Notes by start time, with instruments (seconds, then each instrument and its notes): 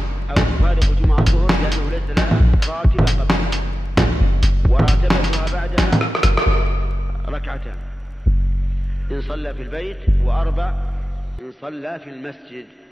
Already playing: 808-style bass F#1
0.36 808-style bass C#2, kick, snare, closed hi-hat, low bongo
0.59 808-style bass F#1
0.82 808-style bass F#1, closed hi-hat
1.04 kick
1.18 low bongo
1.26 808-style bass F#1, closed hi-hat
1.49 snare
1.72 closed hi-hat
2.17 kick, snare, closed hi-hat
2.31 low bongo
2.40 808-style bass A#1
2.54 kick
2.62 closed hi-hat
2.84 808-style bass F#1, kick
2.99 low bongo
3.07 closed hi-hat
3.30 snare
3.52 closed hi-hat
3.97 808-style bass C#2, kick, snare, closed hi-hat, low bongo
4.20 808-style bass F#1
4.43 808-style bass F#1, closed hi-hat
4.65 kick
4.79 low bongo
4.88 808-style bass F#1, closed hi-hat
5.10 snare
5.24 closed hi-hat
5.33 closed hi-hat
5.47 closed hi-hat
5.78 kick, snare, closed hi-hat
5.92 closed hi-hat, low bongo
6.01 cross-stick
6.15 cross-stick
6.23 808-style bass F#1, cross-stick, closed hi-hat
6.37 cross-stick
6.46 808-style bass F#1
8.26 808-style bass F#1
10.07 808-style bass F#1